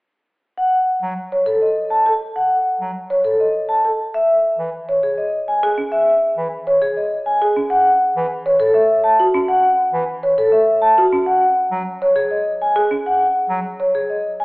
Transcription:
0.58 vibraphone F#5
1.02 bass clarinet F#3
1.32 marimba C#5
1.46 vibraphone A4
1.62 vibraphone D#5
1.90 vibraphone A5
2.06 marimba A4
2.36 vibraphone F#5
2.81 bass clarinet F#3
3.10 marimba C#5
3.25 vibraphone A4
3.40 vibraphone D#5
3.69 vibraphone A5
3.85 marimba A4
4.14 vibraphone E5
4.58 bass clarinet E3
4.89 marimba C#5
5.03 vibraphone G#4
5.18 vibraphone D#5
5.48 vibraphone G#5
5.63 marimba G#4
5.78 marimba C#4
5.92 vibraphone E5
6.37 bass clarinet E3
6.67 marimba C#5
6.82 vibraphone G#4
6.97 vibraphone D#5
7.26 vibraphone G#5
7.42 marimba G#4
7.56 marimba C#4
7.70 vibraphone F#5
8.16 bass clarinet E3
8.46 marimba C#5
8.60 vibraphone A4
8.74 vibraphone E5
9.04 vibraphone A5
9.20 marimba F#4
9.34 marimba C#4
9.48 vibraphone F#5
9.93 bass clarinet E3
10.23 marimba C#5
10.38 vibraphone A4
10.52 vibraphone E5
10.82 vibraphone A5
10.98 marimba F#4
11.13 marimba C#4
11.26 vibraphone F#5
11.71 bass clarinet F#3
12.02 marimba C#5
12.16 vibraphone G#4
12.31 vibraphone D#5
12.62 vibraphone G#5
12.76 marimba G#4
12.91 marimba C#4
13.06 vibraphone F#5
13.49 bass clarinet F#3
13.80 marimba C#5
13.95 vibraphone G#4
14.10 vibraphone D#5
14.40 vibraphone G#5

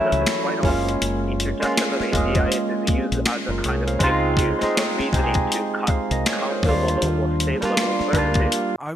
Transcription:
Already playing: tine electric piano E3 F#3 A3 C#4 E4
0.12 fingered electric bass C#2, closed hi-hat
0.26 finger snap, snare, closed hi-hat
0.62 fingered electric bass F#1, tine electric piano G#3 A#3 C#4, kick, open hi-hat
0.66 tine electric piano F4
0.89 closed hi-hat
1.02 fingered electric bass F#1, closed hi-hat
1.40 closed hi-hat
1.60 tine electric piano G#3 A#3 C#4, muted fingered electric bass stroke, snare, closed hi-hat
1.65 tine electric piano F4
1.77 finger snap, snare, closed hi-hat
2.00 muted fingered electric bass stroke, snare
2.12 fingered electric bass F1, tine electric piano G#3 A#3 C#4, kick, closed hi-hat
2.17 tine electric piano G#4
2.35 kick, closed hi-hat
2.52 closed hi-hat
2.87 muted fingered electric bass stroke, kick, closed hi-hat
3.12 fingered electric bass A#1, closed hi-hat
3.26 finger snap, snare, closed hi-hat
3.49 fingered electric bass F#1, tine electric piano F4 A#4
3.64 fingered electric bass C2, tine electric piano G#4 C#5, closed hi-hat
3.87 tine electric piano C5 F5, closed hi-hat
3.99 fingered electric bass C#2, tine electric piano G#3 C4 D#4, kick, closed hi-hat
4.04 tine electric piano F4
4.37 kick, closed hi-hat
4.59 tine electric piano G#3 C4 D#4, muted fingered electric bass stroke, snare, closed hi-hat
4.64 tine electric piano G#4
4.77 finger snap, snare, closed hi-hat
4.99 muted fingered electric bass stroke, snare
5.13 fingered electric bass C2, tine electric piano G#3 C4 D#4, kick, closed hi-hat
5.17 tine electric piano G4
5.24 tine electric piano G#4
5.34 kick, closed hi-hat
5.52 closed hi-hat
5.87 tine electric piano C5 F5, muted fingered electric bass stroke, kick, closed hi-hat
6.11 fingered electric bass C2, tine electric piano A#4 D#5, closed hi-hat
6.26 tine electric piano G#4 C#5, finger snap, snare, closed hi-hat
6.50 tine electric piano F4 C5
6.63 fingered electric bass D#2, tine electric piano F#3 A#3 D4, kick, open hi-hat
6.68 tine electric piano G3 F4
6.88 closed hi-hat
7.02 fingered electric bass D#2, closed hi-hat
7.40 closed hi-hat
7.60 tine electric piano G3 A#3 D4, muted fingered electric bass stroke, snare, closed hi-hat
7.65 tine electric piano F4
7.77 finger snap, snare, closed hi-hat
7.99 muted fingered electric bass stroke, snare
8.13 fingered electric bass D2, tine electric piano G3 A#3 D4, kick, closed hi-hat
8.18 tine electric piano F4
8.34 kick, closed hi-hat
8.52 closed hi-hat

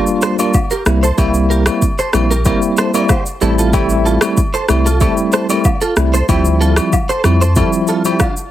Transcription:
Already playing: tine electric piano G3 A#3 D4 F4, impact
0.07 shaker
0.22 clean electric guitar A4 C5, cross-stick, shaker
0.39 tine electric piano G3 A#3 D4 F4, clean electric guitar A#4 D5, high agogo, shaker
0.54 kick, low woodblock, shaker
0.71 clean electric guitar G4 A#4, shaker
0.86 sub bass C2, tine electric piano G3 A#3 C4 E4, cross-stick, shaker
1.03 clean electric guitar A4 C5, shaker
1.17 sub bass C2, tine electric piano G3 A#3 C4 E4, clean electric guitar E4 G4, kick, high agogo, shaker
1.34 shaker
1.50 clean electric guitar G4 A#4, shaker
1.66 tine electric piano G3 A#3 C4 E4, cross-stick, high agogo, shaker
1.82 kick, shaker
1.99 clean electric guitar A4 C5, shaker
2.13 sub bass A#1, tine electric piano G3 A#3 C4 E4, cross-stick, high agogo, shaker
2.31 clean electric guitar G4 A#4, shaker
2.45 tine electric piano G3 A#3 C4 E4, clean electric guitar G4 A#4, kick, high agogo, shaker
2.62 shaker
2.77 clean electric guitar A4 C5, cross-stick, shaker
2.94 tine electric piano G3 A#3 C4 E4, clean electric guitar A#4 D5, high agogo, shaker
3.09 clean electric guitar G4 C5, kick, cross-stick, low woodblock, shaker
3.26 shaker
3.41 sub bass A1, tine electric piano G3 A3 C4 E4, clean electric guitar E4 A4, shaker
3.58 clean electric guitar F4 A4, shaker
3.73 tine electric piano G3 A3 C4 E4, clean electric guitar E4 G4, kick, high agogo, shaker
3.89 shaker
4.05 clean electric guitar F4 A4, shaker
4.21 tine electric piano G3 A3 C4 E4, cross-stick, high agogo, shaker
4.37 kick, shaker
4.54 clean electric guitar A4 C5, shaker
4.69 sub bass C2, tine electric piano G3 A3 C4 E4, cross-stick, high agogo, shaker
4.86 clean electric guitar F4 A4, shaker
5.01 tine electric piano G3 A3 C4 E4, clean electric guitar E4 A4, kick, high agogo, shaker
5.17 shaker
5.32 clean electric guitar A4 C5, cross-stick, shaker
5.49 tine electric piano G3 A3 C4 E4, clean electric guitar A#4 D5, high agogo, shaker
5.64 kick, low woodblock, shaker
5.81 clean electric guitar F4 A4, shaker
5.96 sub bass C2, tine electric piano G3 A3 C4 E4, cross-stick, shaker
6.14 clean electric guitar A4 C5, shaker
6.28 sub bass D2, tine electric piano F3 G3 C4 E4, clean electric guitar E4 G4, kick, high agogo, shaker
6.45 shaker
6.61 clean electric guitar F4 A4, shaker
6.76 tine electric piano F3 G3 C4 E4, cross-stick, high agogo, shaker
6.93 kick, low woodblock, shaker
7.09 clean electric guitar A4 C5, shaker
7.24 sub bass F2, tine electric piano F3 G3 C4 E4, cross-stick, high agogo, shaker
7.41 clean electric guitar A4 C5, shaker
7.56 tine electric piano F3 G3 C4 E4, clean electric guitar F4 A4, kick, high agogo, shaker
7.73 shaker
7.87 clean electric guitar F4 A4, shaker
8.05 tine electric piano F3 G3 C4 E4, clean electric guitar E4 G4, high agogo, shaker
8.20 clean electric guitar D4 F4, kick, cross-stick, low woodblock, shaker
8.37 shaker

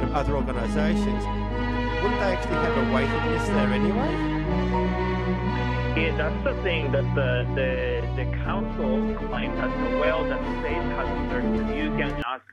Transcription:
Already playing: sub bass A1, trombone section E3 A3, french horn section C#4 E4, ambient pad C#4 E4 A4 E5, violin section A4 E5, grand piano E6 A6
0.02 double bass section A1, cello section A2, viola section B3
0.14 cello section A2, viola section C#4
0.26 double bass section A1, cello section A2, viola section C#4
0.39 cello section A2, viola section B3
0.51 sub bass G#1, double bass section G#1, trombone section B2 D#4, ambient pad B2 D#4 G#4 D#5, cello section G#3, violin section B3 B4 B5, viola section G#4
0.64 violin section D#4 G#4 G#5
0.76 violin section B3 B4 B5
0.88 violin section D#4 G#4 G#5
1.00 violin section B3 B4 B5, grand piano B5
1.13 violin section D#4 G#4 G#5
1.26 violin section B3 B4 B5
1.38 violin section D#4 G#4 G#5
1.50 trombone section B2 D#4, cello section B3, violin section B3 B4 B5, viola section B4
1.62 violin section D#4 G#4 G#5
1.76 violin section B3 B4 B5
1.87 violin section D#4 G#4 G#5
2.00 violin section B3 B4 B5, grand piano F#5
2.12 violin section D#4 G#4 G#5
2.25 violin section B3 B4 B5
2.37 violin section D#4 G#4 G#5
2.49 trombone section B2 D#4, cello section A#3, violin section B3 B4 B5, viola section A#4
2.61 violin section D#4 G#4 G#5
2.74 violin section B3 B4 B5
2.85 violin section D#4 G#4 G#5
2.98 violin section B3 B4 B5
3.10 violin section D#4 G#4 G#5
3.23 violin section B3 B4 B5
3.35 violin section D#4 G#4 G#5
3.48 trombone section B2 D#4, cello section G#3, violin section B3 B4 B5, viola section G#4
3.61 violin section D#4 G#4 G#5
3.73 violin section B3 B4 B5
3.85 violin section D#4 G#4 G#5
3.98 cello section D#3, violin section B3 B4 B5, viola section D#4
4.09 violin section D#4 G#4 G#5
4.23 violin section B3 B4 B5
4.34 violin section D#4 G#4 G#5
4.47 sub bass B1, double bass section B1, trombone section B2 D4, cello section F#3, ambient pad F#3 D4 B4 D5, violin section B3 B4 D5, viola section F#4
4.60 violin section D4 D5 F#5
4.72 violin section B3 B4 D5, grand piano A#5
4.84 violin section D4 D5 F#5
4.96 violin section B3 B4 D5
5.08 violin section D4 D5 F#5
5.21 violin section B3 B4 D5
5.34 violin section D4 D5 F#5
5.46 trombone section B2 D4, violin section B3 B4 D5, cello section B3, viola section B4
5.59 violin section D4 D5 F#5
5.71 violin section B3 B4 D5
5.84 violin section D4 D5 F#5
5.96 cello section G#3, violin section B3 B4 D5, viola section G#4
6.09 violin section D4 D5 F#5
6.21 violin section B3 B4 D5
6.33 violin section D4 D5 F#5
6.45 trombone section B2 D4, cello section F#3, violin section B3 B4 D5, viola section F#4
6.58 violin section D4 D5 F#5
6.70 violin section B3 B4 D5
6.82 violin section D4 D5 F#5
6.96 violin section D4 D5
7.08 violin section F#5
7.20 violin section C#4 D5
7.32 violin section F#5
7.45 trombone section B2 D4, violin section D4 D5
7.58 violin section F#5
7.70 violin section E4 D5
7.83 violin section F#5
7.94 violin section F#4 D5
8.09 violin section F#5
8.20 violin section D4 D5
8.34 violin section F#5
8.44 sub bass D1, double bass section D2, trombone section A2 F4, ambient pad F3 D4 A4 D5, cello section A3, violin section D4 A4, viola section A4
8.69 double bass section D2, violin section D4 A4 F5
8.81 double bass section D2, violin section D4 A4
9.07 double bass section D2, violin section D4 A4 F5
9.20 double bass section D2, violin section D4 A4
9.31 double bass section D2, violin section D4 F4 D5
9.43 double bass section D2, trombone section A2 F4, cello section C4, violin section D4 A4, viola section C5
9.56 double bass section D2, violin section D4 F4 D5
9.68 double bass section D2, violin section D4 A4 F5
9.80 double bass section D2, violin section D4 A4
10.05 double bass section D2, violin section D4 A4 F5
10.17 double bass section D2, violin section D4 A4
10.42 double bass section D2, trombone section A2 F4, cello section B3, violin section D4 A4, viola section B4
10.66 double bass section D2, violin section D4 A4 F5, grand piano F4 F5
10.80 double bass section D2, violin section D4 A4
11.04 double bass section D2, violin section D4 A4 F5
11.17 double bass section D2, violin section D4 A4
11.29 double bass section D2, violin section D4 F4 D5
11.41 double bass section D2, trombone section A2 F4, cello section A3, violin section D4 A4, viola section A4
11.54 double bass section D2, violin section D4 F4 D5
11.67 double bass section D2, violin section D4 A4 F5
11.78 double bass section D2, violin section D4 A4
11.92 cello section D3, viola section D4
12.04 double bass section D2, violin section D4 A4 F5
12.17 double bass section D2, violin section D4 A4

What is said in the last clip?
to other organisations, wouldn't they actually have a waiting list there anyway? Yeah, that's the thing that the the the council claimed that the well the state has the services. You can ask